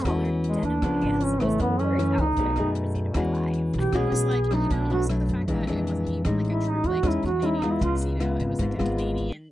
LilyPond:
<<
  \new Staff \with { instrumentName = "Duduk" } { \time 4/4 \key e \major \tempo 4 = 154 r4 gis8 d'4. cis'8 a8 | b8 cis'4 dis'4. r4 | r4. g'8 gis'4. dis'8 | d'8 fis'8 r2. |
r8 e'8 dis'8 fis'8 e'8 fis'8 \tuplet 3/2 { e'8 dis'8 e'8 } | eis'8 r2. r8 | }
  \new Staff \with { instrumentName = "Nylon-string guitar" } { \time 4/4 \key e \major << { <gis cis' fis'>4. r8 <eis b d'>4. <e a cis'>8~ | <e a cis'>8 <e a cis'>8 <e a cis'>8 r8 <a dis' gis'>8 <a dis' gis'>4. | <gis cis' fis'>2 <gis cis' fis'>4 r8 <fis a d'>8~ | <fis a d'>8 <fis a d'>8 <fis a d'>4 <e gis d'>8 <e gis d'>4. |
<gis cis' dis'>2 <gis cis' dis'>8 r8 <gis cis' dis'>8 <gis b f'>8~ | <gis b f'>4 <gis b eis'>4. <gis b eis'>4. | } \\ { e2 cis2 | fis,2 b,2 | e2 b,2 | b,2 ais,2 |
a,2 e2 | cis2 gis,2 | } >> }
  \new Staff \with { instrumentName = "Upright bass" } { \clef bass \time 4/4 \key e \major e,4. dis,8 cis,8 gis,,4. | fis,4. cis,8 b,,8 fis,4. | e,4. b,,8 b,,8 b,,4. | b,,4. fis,8 ais,,8 eis,4. |
a,,4. e,8 e,8 e,4. | cis,4. gis,,8 gis,,8 gis,,4. | }
  \new DrumStaff \with { instrumentName = "Drums" } \drummode { \time 4/4 <hh bd ss>8 hh8 hh8 <hh bd>8 <hh bd ss>8 hh8 hh8 <hh bd ss>8 | <hh bd>8 hh8 <hh ss>8 <hh bd>8 <hh bd>8 <hh ss>8 hh8 <hh bd>8 | <hh bd ss>8 hh8 hh8 <hh bd>8 <hh bd ss>8 hh8 hh8 <hh bd ss>8 | <hh bd>8 hh8 <hh ss>8 <hh bd>8 <hh bd>8 <hh ss>8 hh8 <hh bd>8 |
<hh bd ss>8 hh8 hh8 <hh bd>8 <hh bd ss>8 hh8 hh8 <hh bd ss>8 | <hh bd>8 hh8 <hh ss>8 <hh bd>8 <hh bd>8 <hh ss>8 hh8 <hh bd>8 | }
>>